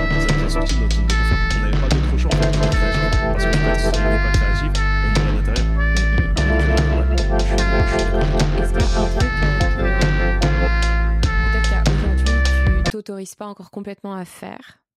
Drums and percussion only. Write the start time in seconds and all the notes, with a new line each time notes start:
0.11 snare
0.29 snare, closed hi-hat
0.69 closed hi-hat
0.91 closed hi-hat
1.10 closed hi-hat
1.31 kick
1.50 closed hi-hat
1.73 snare
1.91 snare, closed hi-hat
2.31 snare, closed hi-hat
2.42 snare, closed hi-hat
2.53 snare, closed hi-hat
2.63 snare, closed hi-hat
2.72 kick, closed hi-hat
2.94 snare
3.13 kick, closed hi-hat
3.53 snare, closed hi-hat
3.94 closed hi-hat
4.34 kick, closed hi-hat
4.75 closed hi-hat
5.15 snare, closed hi-hat
5.56 closed hi-hat
5.97 closed hi-hat
6.18 kick
6.37 snare, closed hi-hat
6.59 snare
6.77 snare, closed hi-hat
7.18 closed hi-hat
7.39 closed hi-hat
7.58 closed hi-hat
7.80 kick
7.99 closed hi-hat
8.21 snare
8.39 snare, closed hi-hat
8.80 kick, open hi-hat
9.20 kick, closed hi-hat
9.43 snare
9.61 kick, closed hi-hat
10.01 snare, closed hi-hat
10.42 snare, closed hi-hat
10.82 closed hi-hat
11.23 kick, closed hi-hat
11.64 closed hi-hat
11.86 snare, closed hi-hat
12.26 closed hi-hat
12.45 closed hi-hat
12.67 kick
12.86 snare, closed hi-hat